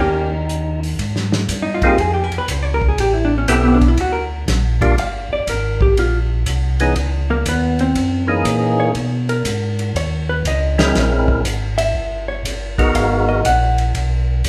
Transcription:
Already playing: D#4
0.00 D#2 D#3 A#3 C#4 G4
0.49 closed hi-hat
0.83 open hi-hat
0.99 G#2, kick, ride
1.16 snare
1.32 snare
1.48 G2, kick, hi-hat pedal, ride
1.62 D#4
1.74 F4
1.82 A#3 C4 D#4 F4 G#4, kick, ride
1.88 G4
1.98 F2 G#4, kick, ride
2.14 G4
2.24 A#4
2.31 F2, ride
2.38 B4
2.48 C#2 C5, kick, hi-hat pedal, ride
2.63 C#5
2.74 A#4
2.82 kick
2.89 G#4
2.97 A1 G4, kick, ride
3.13 E4
3.25 D4
3.38 C#4
3.47 B1 B3 C4 E4 G4 A4, kick, hi-hat pedal, ride
3.63 B3
3.74 D4
3.81 kick, ride
3.88 E4
3.97 D2 F#4, kick, ride
4.13 A#4
4.47 A#1, kick, snare, hi-hat pedal, ride
4.81 G3 A#3 D4 F4 G4, kick, ride
4.97 G1 F5, kick, ride
5.31 G1 D5
5.47 G#1 A#4, kick, hi-hat pedal, ride
5.81 G4, kick
5.97 A#1 F4, kick, ride
6.46 C2, kick, hi-hat pedal, ride
6.80 E3 B3 C#4 D#4 G#4, ride
6.96 C#2, kick, ride
7.30 A#3 A#4
7.46 D#2 B3 B4, kick, hi-hat pedal, ride
7.79 C4 C5, ride
7.95 F#2, kick, ride
8.27 E3 A#3 C#4 D#4 G#4
8.44 A#2, kick, hi-hat pedal, ride
8.80 C#5
8.94 B2, kick, ride
9.29 A#4, ride
9.44 G#2, kick, hi-hat pedal, ride
9.79 ride
9.94 D#2 C#5, kick, ride
10.29 B4
10.44 C#2 D#5, kick, hi-hat pedal, ride
10.78 G#3 C4 C#4 E4 A#4, snare, ride
10.94 A#1, kick, snare, ride
11.28 kick
11.44 G#1, kick, hi-hat pedal, ride
11.78 E5, ride
11.95 G1, kick
12.28 C#5
12.45 G1, kick, hi-hat pedal, ride
12.78 G#3 B3 D#4 F#4 A#4, kick, ride
12.94 G#1 F5, kick, ride
13.29 D#5
13.44 A#1 F#5, kick, hi-hat pedal, ride
13.78 ride
13.94 B1, kick, ride
14.44 D#2, kick, hi-hat pedal, ride

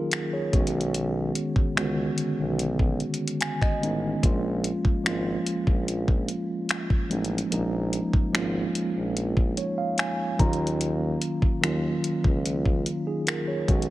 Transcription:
Already playing: D#3 F#3 A#3 C#4 D#4 F4 G#4 A#4
0.11 finger snap, closed hi-hat
0.33 G#4 C#5
0.52 B1 D3 G#3 B3 C#4 F#4, kick, closed hi-hat
0.59 D#3
0.67 closed hi-hat
0.81 closed hi-hat
0.94 closed hi-hat
1.35 closed hi-hat
1.56 C#2, kick
1.76 C#2 D3 G#3 B3 C#4 F#4, finger snap, closed hi-hat
1.82 D#3
2.18 closed hi-hat
2.39 B1
2.59 closed hi-hat
2.79 kick
3.00 closed hi-hat
3.14 closed hi-hat
3.28 closed hi-hat
3.41 G#5, finger snap, closed hi-hat
3.62 D#5, finger snap, kick
3.81 A1 D#3 G#3 B3 C#4 D#4, closed hi-hat
4.22 A#1 F3 G#3 A#3 C#4 F4, kick, closed hi-hat
4.64 closed hi-hat
4.85 G#1, kick
5.04 G#1 F3 G#3 A#3 C#4 F4, finger snap, closed hi-hat
5.46 closed hi-hat
5.67 A#1, kick
5.88 closed hi-hat
6.08 kick
6.28 closed hi-hat
6.69 finger snap, closed hi-hat
6.90 kick
7.09 A1 F3 G#3 A#3 C#4 D#4, closed hi-hat
7.25 closed hi-hat
7.38 closed hi-hat
7.51 A#1 F3 G#3 A#3 C#4 D#4, closed hi-hat
7.93 closed hi-hat
8.13 G#1, kick
8.33 G#1 F3 G#3 A#3 C#4 F4, finger snap, closed hi-hat
8.75 closed hi-hat
8.96 A#1
9.17 closed hi-hat
9.37 kick
9.57 C#5, closed hi-hat
9.78 F5
9.98 G#5, finger snap, closed hi-hat
10.38 D#2 D#3 F#3 A#3 C#4 F4 A#5, kick, closed hi-hat
10.53 closed hi-hat
10.67 closed hi-hat
10.81 closed hi-hat
11.21 closed hi-hat
11.42 D#2, kick
11.61 D#2 D#3 F#3 A#3 C#4 F4, finger snap, closed hi-hat
12.04 closed hi-hat
12.24 C#2, kick
12.46 closed hi-hat
12.65 kick
12.86 closed hi-hat
13.07 D#4 G#4
13.27 F4 A#4, finger snap, closed hi-hat
13.48 G#4 C#5
13.67 B1 D#3 G#3 B3 C#4 F#4, kick, closed hi-hat
13.82 closed hi-hat

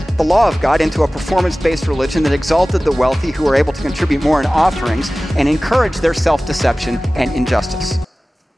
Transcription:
Already playing: C#4
0.08 kick, closed hi-hat
0.19 F#1 G#3, cross-stick, closed hi-hat
0.30 F#1 F#3, open hi-hat
0.41 F#1, closed hi-hat
0.52 G#3, kick, cross-stick, clap, closed hi-hat
0.63 F#1 F#3, closed hi-hat
0.74 F#1, open hi-hat
0.85 F#1 G#3, open hi-hat
0.95 F#3, kick, cross-stick, closed hi-hat
1.06 F#1, closed hi-hat
1.17 F#1 G#3, open hi-hat
1.28 F#1 F#3, cross-stick, closed hi-hat
1.39 kick, clap, closed hi-hat
1.50 F#1 G#3, closed hi-hat
1.61 F#1 F#3, open hi-hat
1.72 F#1, cross-stick, closed hi-hat, zap
1.82 G#3, kick, closed hi-hat
1.93 F#1 F#3, closed hi-hat
2.04 F#1, cross-stick, open hi-hat
2.15 F#1 G#3, closed hi-hat
2.26 F#3, kick, clap, closed hi-hat
2.37 F#1, closed hi-hat
2.48 F#1 G#3, open hi-hat
2.58 F#1 F#3, open hi-hat
2.69 kick, closed hi-hat
2.80 F#1 G#3, cross-stick, closed hi-hat
2.91 F#1 F#3, open hi-hat
3.02 F#1, closed hi-hat
3.13 G#3, kick, clap, closed hi-hat
3.24 F#1 F#3, cross-stick, closed hi-hat
3.35 G#1, open hi-hat
3.45 F#1 G#3, closed hi-hat
3.56 F#3, kick, cross-stick, closed hi-hat
3.67 F#1, closed hi-hat
3.78 F#1 G#3, open hi-hat
3.89 F#1 F#3, closed hi-hat
4.00 kick, cross-stick, clap, closed hi-hat
4.11 F#1 G#3, closed hi-hat
4.22 F#1 F#3, clap, open hi-hat
4.32 F#1, cross-stick, open hi-hat
4.43 G#3, kick, snare, closed hi-hat, reverse cymbal
4.54 E1 F#3, snare, closed hi-hat
4.65 E1, open hi-hat
4.72 E1 F#4, snare, closed hi-hat
4.87 G#3, kick, snare, clap, closed hi-hat
4.98 G#1 G#3, snare, closed hi-hat
5.08 G#1 F#3, open hi-hat
5.16 G#1 F#3, snare, closed hi-hat
5.30 F#3 F#4, kick, closed hi-hat, crash
5.41 F#1, closed hi-hat
5.52 F#1 E3, open hi-hat
5.63 F#1 F#3, cross-stick, closed hi-hat
5.74 kick, clap, closed hi-hat
5.85 F#1 E3, closed hi-hat
5.95 F#1 F#3, cross-stick, open hi-hat
6.06 F#1, open hi-hat
6.17 E3, kick, closed hi-hat
6.28 F#1 F#3, closed hi-hat
6.39 F#1, cross-stick, open hi-hat
6.50 F#1 E3, closed hi-hat
6.61 F#3, kick, clap, closed hi-hat
6.71 F#1, cross-stick, closed hi-hat
6.82 G#1 E3, open hi-hat
6.93 F#1 F#3, closed hi-hat
7.04 kick, closed hi-hat
7.15 F#1 E3, cross-stick, closed hi-hat
7.26 F#1 F#3, open hi-hat
7.37 F#1, closed hi-hat
7.48 E3, kick, cross-stick, clap, closed hi-hat
7.58 F#1 F#3, closed hi-hat
7.69 F#1, open hi-hat
7.80 F#1 E3, open hi-hat
7.91 F#3, kick, cross-stick, closed hi-hat

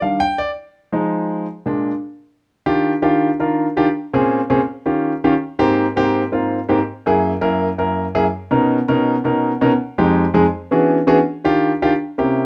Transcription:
0.01 D#3 G3 D4 F5
0.20 G5
0.38 D5
0.92 F3 G#3 D#4
1.66 A#2 G#3 D4
2.66 D#3 D4 F4 G4
3.02 D#3 D4 F4 G4
3.40 D#3 D4 F4 A#4
3.77 D#3 D4 F4 G4
4.14 A#2 C4 C#4 G#4
4.50 A#2 C4 C#4 G#4
4.86 D#3 C#4 F4 G4
5.24 D#3 C#4 F4 G4
5.59 G#2 A#3 C4 G4
5.96 G#2 A#3 C4 G4
6.32 G#2 A#3 C4 F4
6.69 G#2 A#3 C4 G4
7.06 F#2 A#3 E4 G#4
7.41 F#2 A#3 E4 A#4
7.78 F#2 A#3 E4 A#4
8.15 F#2 A#3 E4 G#4
8.51 B2 C#4 D#4 A#4
8.88 B2 C#4 D#4 A#4
9.24 B2 C#4 D#4 A#4
9.61 B2 C#4 D#4 A#4
9.98 F2 G#3 D#4 G4
10.34 F2 G#3 D#4 G#4
10.71 E3 B3 C#4 D4 F#4 G#4
11.07 E3 B3 C#4 D4 F#4 G#4
11.44 D#3 D4 F4 G4
11.82 D#3 D4 F4 G4
12.18 C3 A#3 C#4 E4 G4

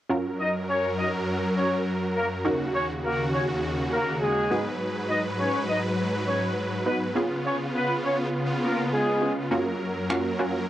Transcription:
0.10 F#2 F#3 C#4 F4 F#4 A#4
0.39 D#4 D#5
0.69 C#4 C#5
0.98 D#4 D#5
1.57 C#4 C#5
2.16 A#3 A#4
2.45 D#2 C#3 C#4 D#4 F#4 A#4
2.75 C#4 C#5
3.04 A#3 A#4
3.33 C#4 C#5
3.92 A#3 A#4
4.22 G#3 G#4
4.51 G#2 F#3 B3 D#4 F#4 G#4 B4
5.10 D#4 D#5
5.39 C#4 C#5
5.69 D#4 D#5
6.28 C#4 C#5
6.86 B3 D#4 F#4 B4
7.15 C#3 B3 C#4 F4 G#4
7.45 C#4 C#5
7.75 B3 B4
8.04 C#4 C#5
8.63 A#3 A#4
8.92 G#3 G#4
9.22 B3 C#4 F4 G#4
9.51 F#2 F#3 A#3 C#4 F4 F#4 A#4
10.10 A#3 C#4 F4 F#4, finger snap
10.39 A#3 C#4 F4 F#4

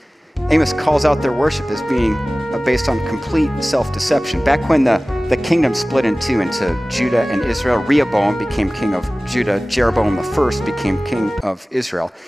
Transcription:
0.37 F#1 F#4, kick
0.51 snare
0.65 A#3 C#4, snare
0.79 snare
0.89 C#2 G#4, snare
1.18 A#3 C#4 A#4, snare
1.43 F#1 G#4, snare
1.71 A#3 C#4 A#4, snare
1.77 A#4
1.87 snare
1.97 C#2 B4, kick
2.25 A#3 C#4 A#4, snare
2.38 snare
2.49 A#3 C#4, snare
2.63 snare
2.73 F#1 A#4, kick
2.89 snare
3.02 A#3 C#4, snare
3.16 snare
3.26 C#2 G#4, snare
3.35 A#4
3.45 G#4
3.56 A#3 C#4, snare
3.73 G#4
3.80 F#1 F#4, snare
4.09 A#3 C#4, snare
4.22 snare
4.33 C#2 A#4, kick
4.60 A#3 C#4, snare
4.72 snare
4.84 A#3 C#4, snare
4.97 snare
5.07 E1 F#4, kick
5.23 snare
5.37 G#3 B3, snare
5.50 snare
5.61 B1 G#4, snare
5.88 G#3 B3 A#4, snare
6.14 E1 G#4, snare
6.43 G#3 B3 A#4, snare
6.57 snare
6.66 B1 B4, kick
6.93 G#3 B3 C#5, snare
7.08 snare
7.19 G#3 B3, snare
7.32 snare
7.39 E1 B4, kick
7.51 A#4
7.57 B4, snare
7.71 G#3 B3, snare
7.84 snare
7.90 A#4 B4
7.95 B1 A#4, snare
8.13 snare
8.26 G#3 B3, snare
8.48 E1 G#4, kick, snare
8.58 F#4
8.62 G#4, snare
8.78 G#3 B3, snare
8.92 snare
9.01 B1 G#4, kick
9.09 F#4
9.16 G#4, snare
9.31 G#3 B3
9.43 snare
9.54 G#3 B3, snare
9.78 F#1 F#4, kick
9.92 snare
10.07 F#3 A#3, snare
10.19 snare
10.31 C#2 G#4, snare
10.59 F#3 A#3 A#4, snare
10.85 F#1 G#4, snare
11.13 F#3 A#3 A#4, snare
11.26 snare
11.37 B4

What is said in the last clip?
Amos calls out their worship as being uh, based on complete self deception. Back when the, the kingdom split in two into Judah and Israel, Rehoboam became king of Judah, Jeroboam I became king of Israel.